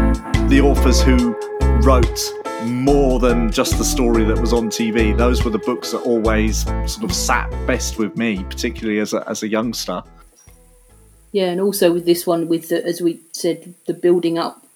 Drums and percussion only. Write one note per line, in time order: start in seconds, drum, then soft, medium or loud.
0.14 closed hi-hat medium
0.34 kick loud
0.34 cross-stick loud
0.34 closed hi-hat loud
0.57 closed hi-hat soft
0.77 closed hi-hat medium
0.98 cross-stick medium
0.98 closed hi-hat medium
1.19 closed hi-hat medium
1.42 closed hi-hat soft
1.61 closed hi-hat medium
1.83 closed hi-hat soft
2.03 kick loud
2.03 cross-stick loud
2.03 closed hi-hat medium
2.26 closed hi-hat medium
2.45 open hi-hat medium
2.67 closed hi-hat medium
2.87 closed hi-hat medium
3.10 closed hi-hat soft
3.29 closed hi-hat medium
3.52 closed hi-hat medium
3.72 kick loud
3.72 cross-stick loud
3.72 closed hi-hat loud
3.94 closed hi-hat soft
4.14 closed hi-hat medium
4.36 closed hi-hat medium
4.56 closed hi-hat medium
4.79 closed hi-hat soft
4.98 closed hi-hat medium
5.20 closed hi-hat soft
5.40 kick loud
5.40 cross-stick loud
5.40 closed hi-hat medium
5.63 closed hi-hat medium
5.83 open hi-hat medium
6.05 closed hi-hat medium
6.25 closed hi-hat medium
6.47 closed hi-hat medium
6.67 closed hi-hat medium
6.90 closed hi-hat medium
7.09 kick loud
7.09 cross-stick loud
7.09 closed hi-hat loud
7.32 closed hi-hat soft
7.52 open hi-hat soft
7.73 cross-stick medium
7.73 closed hi-hat medium
7.94 closed hi-hat medium
8.17 closed hi-hat medium
8.36 closed hi-hat medium
8.58 closed hi-hat soft
8.78 kick loud
8.78 cross-stick loud
8.78 closed hi-hat medium
9.01 closed hi-hat medium
9.21 open hi-hat medium
9.43 closed hi-hat soft
9.63 closed hi-hat loud
9.86 closed hi-hat soft
10.05 closed hi-hat medium
10.28 closed hi-hat medium
10.47 kick loud
10.47 cross-stick loud
10.47 closed hi-hat loud
10.70 closed hi-hat soft
10.90 cross-stick medium
10.90 closed hi-hat medium
11.12 closed hi-hat medium
12.16 kick loud
12.59 snare loud
12.81 snare medium